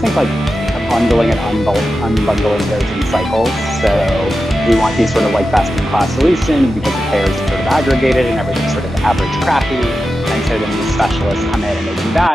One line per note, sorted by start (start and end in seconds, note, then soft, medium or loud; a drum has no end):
0.00 0.44 D2 medium
0.00 0.22 E4 medium
0.04 0.46 D3 medium
0.04 0.47 A3 loud
0.04 0.47 A3 medium
0.04 0.47 D4 loud
0.04 0.47 D4 medium
0.04 0.47 A4 medium
0.04 snare loud
0.04 open hi-hat medium
0.47 0.67 G1 medium
0.47 0.68 G2 loud
0.47 0.68 D3 loud
0.47 0.68 G3 loud
0.47 3.42 G#3 medium
0.47 3.42 B3 medium
0.47 3.41 E4 medium
0.47 3.42 B4 medium
0.47 1.09 E5 loud
0.47 kick loud
0.47 open hi-hat medium
0.68 1.08 E1 medium
0.68 1.10 E2 medium
0.68 1.10 B2 medium
0.68 1.11 E3 medium
0.68 kick loud
0.89 snare loud
0.89 open hi-hat medium
1.10 1.30 D2 medium
1.10 1.32 D3 loud
1.10 1.32 A3 loud
1.10 1.32 D4 loud
1.10 1.32 D5 loud
1.10 kick loud
1.32 1.52 E1 loud
1.32 1.51 E2 loud
1.32 1.52 B2 loud
1.32 1.53 E3 loud
1.32 1.54 B4 loud
1.32 kick medium
1.32 open hi-hat medium
1.52 1.73 E1 medium
1.52 1.70 E2 medium
1.52 1.70 B2 medium
1.52 1.75 B4 medium
1.74 1.94 D2 loud
1.74 1.95 D3 loud
1.74 1.95 A3 medium
1.74 1.95 D4 loud
1.74 snare loud
1.74 open hi-hat medium
1.78 2.59 G#4 loud
1.94 2.15 E1 medium
1.94 2.13 E2 medium
1.94 2.13 B2 medium
2.17 2.37 E1 loud
2.17 2.37 E2 loud
2.17 2.38 B2 loud
2.17 2.38 E3 loud
2.17 kick loud
2.17 open hi-hat medium
2.37 2.58 G1 loud
2.37 2.58 G2 medium
2.37 2.59 D3 loud
2.37 2.59 G3 loud
2.37 kick loud
2.58 2.79 E1 medium
2.58 2.76 E2 medium
2.58 2.77 B2 medium
2.58 snare loud
2.58 open hi-hat medium
2.80 3.00 A1 loud
2.80 3.01 A2 loud
2.80 3.01 E3 loud
2.80 3.02 A3 loud
2.80 kick loud
3.02 3.22 E1 loud
3.02 3.22 E2 loud
3.02 3.23 B2 loud
3.02 3.23 E3 loud
3.02 kick loud
3.02 open hi-hat medium
3.13 3.23 B5 loud
3.23 3.43 E1 medium
3.23 3.40 E2 medium
3.23 3.41 B2 medium
3.23 3.35 G5 medium
3.36 3.45 A5 loud
3.43 3.85 D2 loud
3.43 3.87 D3 loud
3.43 3.87 A3 medium
3.43 3.87 A3 loud
3.43 3.86 D4 medium
3.43 3.87 D4 loud
3.43 3.87 A4 medium
3.43 3.56 G5 medium
3.43 snare loud
3.43 open hi-hat medium
3.57 3.66 E5 medium
3.66 3.76 G5 medium
3.79 3.88 E5 loud
3.86 4.07 G1 medium
3.86 4.07 G2 loud
3.86 4.07 D3 loud
3.86 4.08 G3 loud
3.86 6.81 G#3 medium
3.86 6.82 B3 medium
3.86 6.81 E4 medium
3.86 6.82 B4 medium
3.86 3.98 D5 medium
3.86 kick loud
3.86 open hi-hat medium
4.00 4.09 E5 medium
4.07 4.48 E1 medium
4.07 4.50 E2 medium
4.07 4.50 B2 medium
4.07 4.50 E3 medium
4.07 4.19 D5 medium
4.07 kick loud
4.20 4.30 B4 loud
4.29 4.52 D5 loud
4.29 snare loud
4.29 open hi-hat medium
4.50 4.71 D2 medium
4.50 4.71 D3 loud
4.50 4.71 A3 loud
4.50 4.72 D4 loud
4.50 5.75 E5 medium
4.50 kick loud
4.71 4.92 E1 medium
4.71 4.92 E2 loud
4.71 4.93 B2 loud
4.71 4.93 E3 loud
4.71 kick loud
4.71 crash loud
4.93 5.13 E1 medium
4.93 5.10 E2 medium
4.93 5.11 B2 medium
5.14 5.34 D2 loud
5.14 5.35 D3 medium
5.14 5.35 A3 medium
5.14 5.36 D4 medium
5.14 snare loud
5.14 open hi-hat medium
5.35 5.56 E1 medium
5.35 5.53 E2 medium
5.35 5.53 B2 medium
5.57 5.77 E1 loud
5.57 5.77 E2 loud
5.57 5.78 B2 loud
5.57 5.78 E3 loud
5.57 kick loud
5.57 open hi-hat medium
5.78 5.98 G1 medium
5.78 5.99 G2 loud
5.78 5.99 D3 medium
5.78 5.99 G3 loud
5.78 kick loud
5.99 6.19 E1 medium
5.99 6.16 E2 medium
5.99 6.17 B2 medium
5.99 snare loud
5.99 open hi-hat medium
6.20 6.40 A1 loud
6.20 6.42 A2 loud
6.20 6.41 E3 loud
6.20 6.42 A3 loud
6.20 kick loud
6.42 6.62 E1 loud
6.42 6.61 E2 loud
6.42 6.62 B2 loud
6.42 6.63 E3 loud
6.42 kick loud
6.42 open hi-hat medium
6.63 6.83 E1 medium
6.63 6.80 E2 medium
6.63 6.81 B2 medium
6.83 7.24 D2 loud
6.83 7.26 D3 loud
6.83 7.26 A3 medium
6.83 7.27 A3 medium
6.83 7.27 D4 loud
6.83 7.27 D4 medium
6.83 7.27 A4 medium
6.83 6.94 B5 loud
6.83 snare loud
6.83 open hi-hat medium
6.95 7.05 A5 medium
7.06 7.16 G5 medium
7.17 7.27 E5 loud
7.26 7.47 G1 loud
7.26 7.47 G2 loud
7.26 7.47 D3 loud
7.26 7.48 G3 loud
7.26 10.44 G#3 medium
7.26 10.44 B3 medium
7.26 10.44 E4 medium
7.26 10.44 B4 medium
7.26 7.49 D5 loud
7.26 kick loud
7.26 open hi-hat medium
7.47 7.88 E1 loud
7.47 7.90 E2 medium
7.47 7.89 B2 loud
7.47 7.89 E3 loud
7.47 8.72 E5 loud
7.47 kick loud
7.70 snare loud
7.70 open hi-hat medium
7.89 8.11 D2 medium
7.89 8.11 D3 loud
7.89 8.11 A3 loud
7.89 8.11 D4 loud
7.89 kick loud
8.11 8.32 E1 loud
8.11 8.31 E2 loud
8.11 8.31 B2 loud
8.11 8.33 E3 loud
8.11 kick loud
8.11 open hi-hat medium
8.33 8.53 E1 medium
8.33 8.50 E2 medium
8.33 8.50 B2 medium
8.53 8.75 D2 loud
8.53 8.75 D3 loud
8.53 8.75 A3 loud
8.53 8.75 D4 loud
8.53 snare loud
8.53 open hi-hat medium
8.75 8.96 E1 medium
8.75 8.93 E2 medium
8.75 8.93 B2 medium
8.96 9.17 E1 loud
8.96 9.17 E2 loud
8.96 9.18 B2 loud
8.96 9.18 E3 loud
8.96 kick loud
8.96 open hi-hat medium
9.18 9.38 G1 medium
9.18 9.39 G2 medium
9.18 9.39 D3 loud
9.18 9.39 G3 loud
9.18 9.40 B5 medium
9.18 kick loud
9.40 9.60 E1 medium
9.40 9.57 E2 medium
9.40 9.57 B2 medium
9.40 9.62 G5 loud
9.40 snare loud
9.40 open hi-hat medium
9.61 9.81 A1 loud
9.61 9.82 A2 loud
9.61 9.81 E3 loud
9.61 9.82 A3 loud
9.61 9.81 E5 medium
9.61 kick loud
9.82 10.03 E1 loud
9.82 10.02 E2 loud
9.82 10.03 B2 loud
9.82 10.03 E3 loud
9.82 10.03 D5 loud
9.82 kick medium
9.82 open hi-hat medium
10.03 10.24 E1 medium
10.03 10.21 E2 medium
10.03 10.21 B2 medium
10.03 10.25 B4 loud
10.23 10.45 D2 loud
10.23 10.45 D3 medium
10.23 10.46 A3 loud
10.23 10.46 D4 loud
10.23 10.44 G4 medium
10.23 open hi-hat medium
10.27 snare loud
10.44 10.87 A1 loud
10.44 10.88 A2 loud
10.44 10.88 E3 loud
10.44 10.89 A3 loud
10.44 10.90 A3 medium
10.44 10.64 E4 medium
10.44 10.89 E4 medium
10.44 10.89 A4 medium
10.44 kick loud
10.65 11.50 E4 loud
10.70 snare medium
10.80 snare medium
10.88 11.29 E1 loud
10.88 11.31 E2 medium
10.88 11.31 B2 loud
10.88 11.31 E3 loud
10.88 11.54 G#3 medium
10.88 11.54 B3 medium
10.88 11.54 E4 medium
10.88 11.54 B4 medium
10.88 kick medium
11.01 snare medium
11.11 kick medium
11.21 mid tom medium
11.31 11.52 A1 loud
11.31 11.53 A2 loud
11.31 11.53 E3 loud
11.31 11.53 A3 loud
11.31 floor tom medium
11.42 floor tom medium
11.53 11.95 E2 medium
11.53 11.75 E2 medium
11.53 11.75 B2 medium
11.53 11.75 E3 loud
11.53 kick loud
11.53 crash loud
11.76 11.95 E2 medium
11.76 11.96 B2 medium
11.76 11.96 E3 medium
11.96 12.16 E2 medium
11.96 12.28 F#2 medium
11.96 12.17 B2 medium
11.96 12.17 E3 loud
11.96 snare loud
11.96 open hi-hat soft
12.11 12.18 A3 medium
12.17 12.28 E2 medium
12.17 12.28 B2 medium
12.17 12.28 E3 medium
12.17 12.28 A#3 medium
12.17 kick medium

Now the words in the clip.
think like the bundling and unbundling, unbundling goes in cycles. So we want these sort of like best in class solutions because the payers have sort of aggregated and everything's sort of average crappy. And so then these specialists come in and they do that.